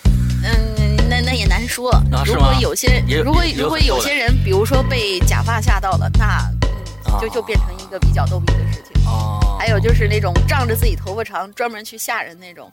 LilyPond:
<<
  \new Staff \with { instrumentName = "Fingered electric bass" } { \clef bass \time 4/4 \key b \lydian \tempo 4 = 64 b,,8. cis,16 dis,8. r16 cis,8 b,,16 r16 b,,4 | r8 fis,,8 ais,,16 r16 fis,,8 r16 fis,,16 ais,,8 gis,,8 r8 | r8 fis,,8 gis,,16 r16 fis,,8 r16 gis,,16 fis,,8 fis,,4 | }
  \new DrumStaff \with { instrumentName = "Drums" } \drummode { \time 4/4 <hh bd>16 hh16 <hh bd>16 hh16 <hh bd ss>16 hh16 <hho bd>16 hh16 <hh bd>16 hh16 <hho bd>16 hh16 <hh bd ss>16 hh16 <hho bd>16 hh16 | <cymc bd>16 hh16 <hh bd>16 hh16 <hh bd ss>16 hh16 <hho bd ss>16 hh16 <hh bd>16 hh16 <hh bd>16 hh16 <hh bd ss>16 hh16 <hh bd>16 hh16 | <hh bd>16 hh16 <hh bd>16 hh16 <hh bd ss>16 hh16 <hho bd>16 hh16 <hh bd>16 hh16 <hh bd>16 hh16 <hh bd ss>16 hh16 <hh bd>16 hh16 | }
>>